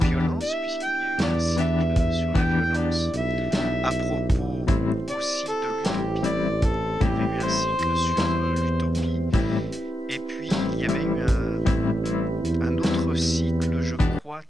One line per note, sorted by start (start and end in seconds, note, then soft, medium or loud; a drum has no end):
0.00 0.38 E2 medium
0.00 0.24 E3 medium
0.00 0.25 B3 medium
0.00 0.25 D4 medium
0.00 4.65 D4 medium
0.00 0.25 G4 medium
0.00 4.65 G4 medium
0.00 kick loud
0.00 closed hi-hat medium
0.05 4.65 B3 medium
0.05 4.66 E4 medium
0.40 0.84 E5 loud
0.40 closed hi-hat medium
0.80 1.19 G5 medium
0.80 closed hi-hat medium
1.18 2.31 E2 loud
1.18 1.42 B3 soft
1.18 1.42 D4 soft
1.18 1.41 G4 soft
1.18 1.57 D5 medium
1.18 snare medium
1.18 closed hi-hat medium
1.57 1.80 E3 soft
1.57 1.81 B3 medium
1.57 1.81 D4 medium
1.57 1.81 G4 medium
1.57 1.96 E5 medium
1.57 closed hi-hat medium
1.96 2.36 E5 medium
1.96 kick medium
1.96 closed hi-hat medium
2.34 3.09 E2 medium
2.34 2.58 E3 medium
2.34 2.58 B3 medium
2.34 2.58 D4 medium
2.34 2.59 G4 medium
2.34 2.78 G5 medium
2.34 kick medium
2.34 closed hi-hat medium
2.73 2.98 B3 soft
2.73 2.97 D4 soft
2.73 2.97 G4 soft
2.73 closed hi-hat medium
2.77 3.13 D5 medium
3.13 3.49 B1 medium
3.13 3.53 E5 medium
3.13 closed hi-hat medium
3.51 4.64 B1 medium
3.51 3.76 B3 soft
3.51 3.75 D4 soft
3.51 3.75 G4 soft
3.51 snare loud
3.51 closed hi-hat medium
3.55 4.29 E5 medium
3.91 closed hi-hat medium
4.30 kick medium
4.30 closed hi-hat medium
4.67 5.04 A1 medium
4.67 4.91 A2 medium
4.67 4.91 G3 medium
4.67 9.30 C4 medium
4.67 4.91 C4 medium
4.67 9.30 E4 medium
4.67 4.92 E4 medium
4.67 9.29 G4 medium
4.67 9.30 C5 medium
4.67 kick loud
4.67 closed hi-hat medium
5.08 5.46 D5 medium
5.08 closed hi-hat medium
5.46 5.88 A4 medium
5.46 closed hi-hat medium
5.84 6.97 A1 medium
5.84 6.09 G3 soft
5.84 6.08 C4 soft
5.84 6.08 E4 soft
5.84 6.23 G4 medium
5.84 snare loud
5.84 closed hi-hat medium
6.23 6.46 A2 medium
6.23 6.46 G3 medium
6.23 6.47 C4 medium
6.23 6.47 E4 medium
6.23 6.66 D5 medium
6.23 closed hi-hat medium
6.62 7.06 A4 medium
6.62 kick medium
6.62 closed hi-hat medium
7.00 7.75 A1 medium
7.00 7.24 A2 medium
7.00 7.24 G3 medium
7.00 7.25 C4 medium
7.00 7.25 E4 medium
7.00 7.40 G4 medium
7.00 kick loud
7.00 closed hi-hat medium
7.39 7.64 G3 soft
7.39 7.63 C4 soft
7.39 7.63 E4 medium
7.39 closed hi-hat medium
7.43 8.93 C5 medium
7.79 8.15 E2 medium
7.79 closed hi-hat medium
8.16 9.30 E2 medium
8.16 8.41 G3 soft
8.16 8.40 C4 soft
8.16 8.40 E4 soft
8.16 snare loud
8.16 closed hi-hat medium
8.56 closed hi-hat medium
8.95 snare soft
8.95 closed hi-hat medium
9.33 9.69 A1 medium
9.33 9.57 A2 medium
9.33 9.57 G3 medium
9.33 9.57 C4 medium
9.33 13.96 C4 medium
9.33 9.57 E4 medium
9.33 13.96 E4 medium
9.33 13.96 G4 medium
9.33 13.96 B4 medium
9.33 kick loud
9.33 closed hi-hat medium
9.72 closed hi-hat medium
10.11 closed hi-hat medium
10.49 11.62 A1 medium
10.49 10.74 G3 soft
10.49 10.73 C4 soft
10.49 10.73 E4 medium
10.49 snare loud
10.49 closed hi-hat medium
10.88 11.12 A2 medium
10.88 11.12 G3 medium
10.88 11.12 C4 medium
10.88 11.13 E4 medium
10.88 closed hi-hat medium
11.28 kick medium
11.28 closed hi-hat medium
11.65 12.40 A1 medium
11.65 11.89 A2 medium
11.65 11.90 G3 medium
11.65 11.90 C4 medium
11.65 11.90 E4 medium
11.65 kick loud
11.65 closed hi-hat medium
12.04 12.29 G3 soft
12.04 12.28 C4 soft
12.04 12.28 E4 medium
12.04 closed hi-hat medium
12.43 12.79 E2 medium
12.43 closed hi-hat medium
12.81 13.95 E2 medium
12.81 13.07 G3 soft
12.81 13.06 C4 soft
12.81 13.05 E4 medium
12.81 snare loud
12.81 closed hi-hat medium
13.22 closed hi-hat medium
13.61 closed hi-hat medium
13.99 14.19 E1 medium
13.99 14.19 E3 medium
13.99 14.19 B3 medium
13.99 14.19 D4 medium
13.99 14.19 G4 medium
13.99 14.19 B4 medium
13.99 14.19 F#5 medium
13.99 kick loud
13.99 closed hi-hat medium